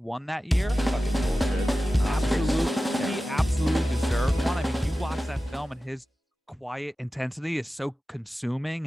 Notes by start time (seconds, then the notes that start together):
0.51 G#1 G#3 B3 D#4 F#4, kick, open hi-hat
0.60 closed hi-hat
0.69 open hi-hat
0.78 snare
0.87 snare, open hi-hat
1.05 G#3 B3 D#4 F#4, open hi-hat
1.14 snare
1.22 D#1, open hi-hat
1.41 G#1, snare, open hi-hat
1.50 snare
1.59 open hi-hat
1.68 snare, open hi-hat
1.78 snare
1.86 open hi-hat
1.94 G#1 G#3 B3 D#4 F#4, kick, open hi-hat
2.05 snare
2.13 open hi-hat
2.23 snare
2.31 snare, open hi-hat
2.49 G#3 B3 D#4 F#4, snare, open hi-hat
2.59 snare, open hi-hat
2.66 snare, open hi-hat
2.76 snare, open hi-hat
2.85 snare, open hi-hat
2.94 snare, open hi-hat
3.03 snare, open hi-hat
3.13 snare
3.21 open hi-hat
3.38 C#2 C#4 E4 G#4 B4, kick, open hi-hat
3.48 closed hi-hat
3.57 open hi-hat
3.66 snare
3.75 snare, open hi-hat
3.92 C#4 E4 G#4 B4, open hi-hat
4.03 snare
4.11 G#1, open hi-hat
4.28 C#2, kick, open hi-hat
4.38 snare
4.46 snare, open hi-hat
4.56 snare
4.64 snare, open hi-hat
4.74 snare, open hi-hat
4.82 C#2 C#4 E4 G#4 B4, kick, open hi-hat
4.92 snare
5.00 open hi-hat
5.10 snare
5.18 snare, open hi-hat
5.36 C#4 E4 G#4 B4, kick, open hi-hat
5.46 snare
5.54 snare, open hi-hat
5.72 B1, open hi-hat
5.81 C#4 E4 G#4 B4, snare, open hi-hat
5.99 open hi-hat
6.08 C#4 E4 G#4 B4, open hi-hat